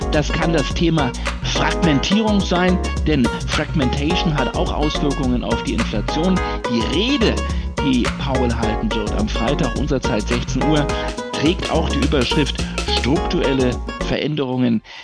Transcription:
0.01 analog synth bass G#1, tine electric piano G#3 A#3 C#4 F#4, kick, shaker
0.13 kick, shaker
0.28 nylon-string guitar C#5, high conga
0.41 analog synth bass F#1, tine electric piano F#3 A#3 C#4 F4, cross-stick, low conga, shaker
0.58 nylon-string guitar C#5, shaker
0.70 kick, low conga, shaker
0.98 analog synth bass A#1, nylon-string guitar A#4, kick, cross-stick, high conga, shaker
1.14 shaker
1.26 cross-stick, clap, high conga, low conga, shaker
1.42 analog synth bass F#1, mid tom
1.55 analog synth bass G#1, tine electric piano G#3 B3 D#4 G#4, nylon-string guitar G#4, cross-stick, high conga, low conga, shaker
1.71 shaker
1.83 tine electric piano G#3 B3 D#4 G#4, nylon-string guitar G#4, kick, shaker
2.12 nylon-string guitar B4, cross-stick, high conga, shaker
2.27 tine electric piano G#3 B3 D#4 G#4, kick, shaker
2.40 kick, shaker
2.55 nylon-string guitar C#5, cross-stick, high conga
2.68 analog synth bass C#2, tine electric piano G#3 A#3 D#4 F4, cross-stick, low conga, shaker
2.84 nylon-string guitar C#5, shaker
2.97 kick, low conga, shaker
3.24 analog synth bass A#1, nylon-string guitar A#4, kick, cross-stick, open hi-hat, high conga, shaker
3.40 mid tom, shaker
3.52 analog synth bass A#1, kick, cross-stick, clap, high conga, low conga, shaker
3.69 mid tom
3.82 analog synth bass C#2, nylon-string guitar G#4, cross-stick, high conga, low conga, shaker
3.97 shaker
4.10 analog synth bass F#1, tine electric piano G#3 A#3 C#4 F#4, nylon-string guitar G#4, kick, shaker
4.38 nylon-string guitar A#4, cross-stick, high conga, shaker
4.54 analog synth bass G#1, tine electric piano G#3 A#3 C#4 F#4, kick, shaker
4.66 kick, shaker
4.81 nylon-string guitar C#5, high conga
4.94 analog synth bass F#1, tine electric piano F#3 A#3 C#4 F4, cross-stick, low conga, shaker
5.11 nylon-string guitar C#5, shaker
5.23 kick, low conga, shaker
5.51 analog synth bass A#1, nylon-string guitar A#4, kick, cross-stick, high conga, shaker
5.67 shaker
5.79 cross-stick, clap, high conga, low conga, shaker
5.95 analog synth bass F#1, mid tom
6.08 analog synth bass G#1, tine electric piano G#3 B3 D#4 G#4, nylon-string guitar G#4, cross-stick, high conga, low conga, shaker
6.24 shaker
6.36 tine electric piano G#3 B3 D#4 G#4, nylon-string guitar G#4, kick, shaker
6.64 nylon-string guitar B4, cross-stick, high conga, shaker
6.80 tine electric piano G#3 B3 D#4 G#4, kick, shaker
6.93 kick, shaker
7.08 nylon-string guitar C#5, high conga
7.21 analog synth bass C#2, tine electric piano G#3 A#3 D#4 F4, cross-stick, low conga, shaker
7.37 nylon-string guitar C#5, shaker
7.50 kick, low conga, shaker
7.77 analog synth bass A#1, nylon-string guitar A#4, kick, cross-stick, high conga, shaker
7.93 shaker
8.05 analog synth bass A#1, kick, cross-stick, clap, high conga, low conga, shaker
8.22 mid tom
8.35 analog synth bass C#2, nylon-string guitar G#4, cross-stick, high conga, low conga, shaker
8.50 shaker
8.62 analog synth bass F#1, tine electric piano G#3 A#3 C#4 F#4, nylon-string guitar G#4, kick, shaker
8.91 nylon-string guitar A#4, cross-stick, high conga, shaker
9.07 analog synth bass G#1, tine electric piano G#3 A#3 C#4 F#4, kick, shaker
9.19 kick, shaker
9.34 nylon-string guitar C#5, high conga
9.47 analog synth bass F#1, tine electric piano F#3 A#3 C#4 F4, cross-stick, low conga, shaker
9.63 nylon-string guitar C#5, shaker
9.76 kick, low conga, shaker
10.04 analog synth bass A#1, nylon-string guitar A#4, kick, cross-stick, high conga, shaker
10.20 shaker
10.32 cross-stick, clap, high conga, low conga, shaker
10.48 analog synth bass F#1, mid tom
10.61 analog synth bass G#1, tine electric piano G#3 B3 D#4 G#4, nylon-string guitar G#4, cross-stick, high conga, low conga, shaker
10.76 shaker
10.89 tine electric piano G#3 B3 D#4 G#4, nylon-string guitar G#4, kick, snare, shaker
11.08 snare
11.17 nylon-string guitar B4, high conga, shaker
11.33 tine electric piano G#3 B3 D#4 G#4, shaker
11.46 kick, snare, shaker
11.61 nylon-string guitar C#5, high conga
11.65 snare
11.73 analog synth bass C#2, tine electric piano G#3 A#3 D#4 F4, low conga, shaker
11.90 nylon-string guitar C#5, shaker
12.02 kick, snare, low conga, shaker
12.21 snare
12.30 analog synth bass A#1, nylon-string guitar A#4, open hi-hat, high conga, shaker
12.46 shaker
12.58 analog synth bass A#1, kick, snare, high conga, low conga, shaker
12.78 snare
12.87 analog synth bass C#2, nylon-string guitar G#4, high conga, low conga, shaker
12.97 snare
13.03 shaker
13.16 analog synth bass F#1, tine electric piano G#3 A#3 C#4 F#4, nylon-string guitar G#4, kick, shaker
13.44 nylon-string guitar A#4, cross-stick, high conga, shaker
13.59 tine electric piano G#3 A#3 C#4 F#4, kick, shaker
13.72 kick, shaker
13.87 nylon-string guitar C#5, high conga
14.00 analog synth bass F#1, tine electric piano F#3 A#3 C#4 F4, cross-stick, low conga, shaker

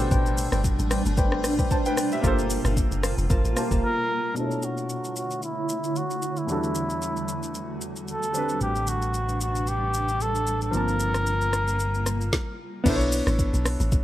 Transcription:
Already playing: grand piano B2 D4 G4 A4 C5 A5, ambient pad B2 G3 A3 D4
0.11 log drum bass A1, synth stab B4 C5 D5 G5, kick, shaker
0.26 shaker
0.37 open hi-hat, shaker
0.52 log drum bass G1, synth stab B4 C5 D5 G5, cross-stick, shaker
0.64 kick, shaker
0.79 log drum bass A1, shaker
0.91 synth stab B4 C5 D5 G5, cross-stick, open hi-hat, shaker
1.06 log drum bass G1, shaker
1.17 synth stab B4 C5 D5 G5, kick, shaker
1.32 cross-stick
1.44 log drum bass A1, cross-stick, open hi-hat, shaker
1.59 synth stab B4 C5 D5 G5, kick, shaker
1.71 grand piano C5 A5, kick, shaker
1.86 grand piano B4 G5, shaker
1.97 synth stab B4 C5 D5 G5, cross-stick, open hi-hat, shaker
2.12 grand piano G4 E5, shaker
2.22 log drum bass G1, ambient pad G3 A#3 F4, grand piano A#3 F4 G4, synth stab A#4 C5 F5 A5, kick, shaker
2.26 grand piano A4 C5
2.39 shaker
2.50 open hi-hat, shaker
2.65 log drum bass G1, synth stab A#4 C5 F5 A5, cross-stick, shaker
2.77 kick, shaker
2.92 log drum bass F#1, shaker
3.03 synth stab A#4 C5 F5 A5, cross-stick, open hi-hat, shaker
3.18 log drum bass F1, shaker
3.30 log drum bass G1, synth stab A#4 C5 F5 A5, kick, shaker
3.45 log drum bass A1, shaker
3.56 grand piano A#3 F4 G4 C5 A5, cross-stick, open hi-hat, shaker
3.71 log drum bass F1, synth stab A#4 C5 F5 A5, kick, shaker
3.85 muted trumpet A#4
4.34 grand piano B2 A3 D4, ambient pad D3 A3 E4 C#5, muted trumpet A4, shaker
4.38 grand piano E4 C5
4.46 grand piano C#5
4.51 shaker
4.62 muted trumpet F#4, shaker
4.77 shaker
4.89 shaker
5.04 shaker
5.16 muted trumpet F#4, shaker
5.31 shaker
5.42 muted trumpet E4, shaker
5.69 shaker
5.84 shaker
5.96 muted trumpet F#4, shaker
6.11 shaker
6.22 shaker
6.37 muted trumpet E4, shaker
6.46 grand piano E2 G3 D4, ambient pad E2 G3 F#4, shaker
6.51 grand piano F#4 A4
6.64 shaker
6.75 shaker
6.90 shaker
7.02 shaker
7.17 shaker
7.28 shaker
7.43 shaker
7.55 shaker
7.81 shaker
7.96 shaker
8.08 muted trumpet A4, shaker
8.23 shaker
8.32 ambient pad C3 G3 D4 B4, grand piano G3 C4 D4, shaker
8.38 grand piano B4
8.49 shaker
8.61 fingered electric bass A1, muted trumpet G4, shaker
8.76 shaker
8.87 muted trumpet F#4, shaker
9.02 shaker
9.14 shaker
9.29 shaker
9.41 muted trumpet F#4, shaker
9.55 shaker
9.67 muted trumpet G4, shaker
9.94 shaker
10.09 shaker
10.20 muted trumpet A4, shaker
10.35 shaker
10.47 shaker
10.61 muted trumpet A#4, shaker
10.71 fingered electric bass G1, ambient pad C3 G3 A#3 F4, grand piano F3 A#3 C4, shaker
10.77 grand piano A5
10.88 shaker
11.00 shaker
11.14 cross-stick, shaker
11.27 shaker
11.41 shaker
11.53 cross-stick, shaker
11.68 shaker
11.79 shaker
11.94 shaker
12.06 cross-stick, shaker
12.21 shaker
12.33 kick, snare
12.84 log drum bass B1, grand piano B3 D4 E4, kick, crash, shaker
12.88 grand piano A4 C5
12.96 grand piano C#5
13.01 shaker
13.12 open hi-hat, shaker
13.27 log drum bass A1, cross-stick, shaker
13.39 kick, shaker
13.54 log drum bass B1, shaker
13.65 cross-stick, open hi-hat, shaker
13.80 log drum bass A1, shaker
13.92 kick, shaker

